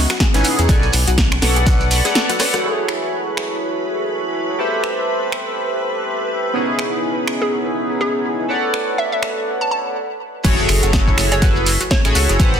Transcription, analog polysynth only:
0.34 0.66 B3 loud
0.34 0.66 C#4 medium
0.34 0.66 D#4 medium
0.34 0.67 E4 medium
0.34 0.67 G#4 loud
0.68 0.87 A4 medium
0.68 0.87 B4 medium
0.68 0.87 C#5 medium
0.68 0.87 D5 medium
0.68 0.87 G#5 loud
1.42 1.88 A4 loud
1.42 1.88 B4 medium
1.42 1.88 C#5 medium
1.42 1.89 D5 medium
1.42 1.89 F#5 loud
1.90 2.03 A4 medium
1.90 2.03 B4 medium
1.90 2.03 C#5 medium
1.90 2.03 D5 medium
1.90 2.03 F#5 medium
2.04 2.13 A4 medium
2.04 2.14 B4 medium
2.04 2.14 C#5 medium
2.04 2.14 D5 medium
2.04 2.14 F#5 medium
2.15 2.33 A4 medium
2.15 2.33 B4 medium
2.15 2.33 C#5 medium
2.15 2.33 D5 medium
2.15 2.33 F#5 loud
2.39 2.57 A4 medium
2.39 2.57 B4 medium
2.39 2.58 C#5 medium
2.39 2.58 D5 medium
2.39 2.58 F#5 loud
2.63 4.56 E4 medium
2.63 4.56 F#4 medium
2.63 4.57 G#4 medium
2.63 4.57 A4 medium
2.63 4.57 C#5 medium
4.58 6.51 G4 medium
4.58 6.52 A4 medium
4.58 6.52 B4 medium
4.58 6.52 C5 medium
4.58 6.52 E5 medium
6.53 8.46 B3 medium
6.53 8.47 C#4 medium
6.53 8.47 D#4 medium
6.53 8.47 E4 medium
6.53 8.47 G#4 medium
8.48 9.95 A4 medium
8.48 9.96 B4 medium
8.48 9.96 C#5 medium
8.48 9.96 D5 medium
8.48 9.96 F#5 medium
10.43 11.15 E4 medium
10.43 11.15 F#4 medium
10.43 11.15 G#4 medium
10.43 11.15 A4 medium
10.43 11.16 C#5 loud
11.17 11.35 E4 medium
11.17 11.35 F#4 medium
11.17 11.36 G#4 medium
11.17 11.36 A4 medium
11.17 11.36 C#5 medium
11.42 11.69 E4 medium
11.42 11.69 F#4 medium
11.42 11.69 G#4 medium
11.42 11.69 A4 medium
11.42 11.69 B4 medium
12.04 12.37 E4 loud
12.04 12.37 F#4 medium
12.04 12.37 G#4 medium
12.04 12.37 A4 medium
12.04 12.37 C#5 loud
12.39 12.57 G4 medium
12.39 12.57 A4 medium
12.39 12.57 B4 medium
12.39 12.58 C5 medium
12.39 12.58 F#5 loud

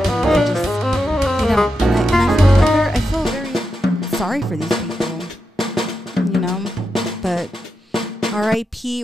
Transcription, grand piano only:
0.23 0.34 F#3 medium
0.23 0.34 A#3 medium
0.23 0.34 D4 medium
0.23 0.34 F4 medium
0.23 0.35 G#4 medium
1.80 2.09 F3 medium
1.80 2.10 A#3 medium
1.80 2.10 C#4 medium
1.80 2.10 D#4 medium
1.80 2.10 F#4 medium
2.27 2.66 F3 medium
2.27 2.66 A3 medium
2.27 2.66 C#4 medium
2.27 2.66 D#4 medium
2.27 2.66 G#4 medium

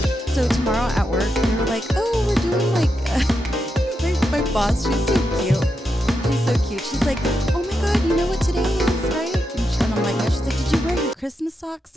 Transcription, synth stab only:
0.66 0.72 D4 loud
0.66 0.72 E4 medium
0.66 0.72 F4 medium
0.66 0.72 A4 medium
0.66 0.72 C5 loud
1.13 1.19 C4 medium
1.13 1.19 E4 medium
1.13 1.19 G4 medium
1.13 1.19 A4 medium
1.13 1.19 B4 loud
1.36 1.49 C4 loud
1.36 1.49 E4 medium
1.36 1.49 G4 medium
1.36 1.49 A4 medium
1.36 1.49 B4 loud
1.59 1.65 C4 medium
1.59 1.66 E4 medium
1.59 1.65 G4 medium
1.59 1.66 A4 medium
1.59 1.65 B4 loud
2.52 2.82 C#4 medium
2.52 2.82 F4 medium
2.52 2.82 G#4 medium
2.52 2.82 A#4 medium
2.52 2.82 C5 medium
3.53 3.66 D4 medium
3.53 3.66 D#4 medium
3.53 3.66 G4 medium
3.53 3.66 A#4 medium
3.53 3.66 C5 loud
4.38 4.45 D4 medium
4.38 4.45 E4 medium
4.38 4.45 F4 medium
4.38 4.45 A4 medium
4.38 4.45 C5 loud
4.85 4.91 C4 medium
4.85 4.91 E4 medium
4.85 4.91 G4 medium
4.85 4.91 A4 medium
4.85 4.91 B4 loud
5.08 5.21 C4 medium
5.08 5.21 E4 medium
5.08 5.21 G4 medium
5.08 5.21 A4 medium
5.08 5.21 B4 loud
5.31 5.38 C4 medium
5.31 5.38 E4 medium
5.31 5.38 G4 medium
5.31 5.38 A4 medium
5.31 5.38 B4 loud
6.24 6.54 C#4 medium
6.24 6.54 F4 medium
6.24 6.54 G#4 medium
6.24 6.54 A#4 medium
6.24 6.54 C5 medium
7.25 7.38 D4 medium
7.25 7.38 D#4 medium
7.25 7.38 G4 medium
7.25 7.38 A#4 medium
7.25 7.38 C5 loud
8.10 8.17 D4 medium
8.10 8.17 E4 medium
8.10 8.17 F4 medium
8.10 8.17 A4 medium
8.10 8.17 C5 loud
8.57 8.63 C4 loud
8.57 8.63 E4 medium
8.57 8.63 G4 medium
8.57 8.63 A4 medium
8.57 8.63 B4 loud
8.80 8.93 C4 medium
8.80 8.93 E4 medium
8.80 8.93 G4 medium
8.80 8.93 A4 medium
8.80 8.93 B4 loud
9.03 9.10 C4 medium
9.03 9.10 E4 medium
9.03 9.10 G4 medium
9.03 9.10 A4 medium
9.03 9.10 B4 loud
9.96 10.26 C#4 medium
9.96 10.26 F4 medium
9.96 10.26 G#4 medium
9.96 10.26 A#4 medium
9.96 10.26 C5 medium
10.97 11.10 D4 medium
10.97 11.10 D#4 medium
10.97 11.10 G4 medium
10.97 11.10 A#4 medium
10.97 11.10 C5 loud

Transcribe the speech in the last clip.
So tomorrow at work, they were like, oh, we're doing like my my boss. She's so cute. She's so cute. She's like, oh my god, you know what today is, right? And, sh- and I'm like, no. She's like, did you wear your Christmas socks?